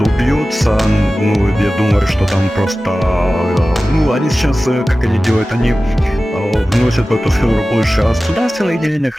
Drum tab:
CP |----x-------x---|----x-------x---|----x-------x---|
BD |o--o---o--oo----|o--o---o--o-----|o--o---o--oo----|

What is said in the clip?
убьется. Ну, я думаю, что там просто... Э, ну, они сейчас, э, как они делают, они а, вносят в эту сферу больше государственных денег